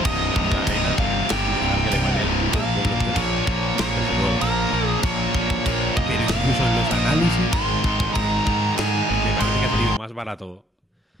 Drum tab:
CC |x---x---x---x---|x---x---x---x---|x---x---x---x---|x---x---x---x---|
SD |--------o-------|--------o-------|--------o-------|--------o-------|
BD |o-ooo-o---------|o-ooo-o---------|o-ooo-o---------|o-ooo-o---------|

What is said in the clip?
en la arena y dejar que le patee el culo el pueblo entero, desde luego. Pero incluso en los análisis me parece que ha salido más barato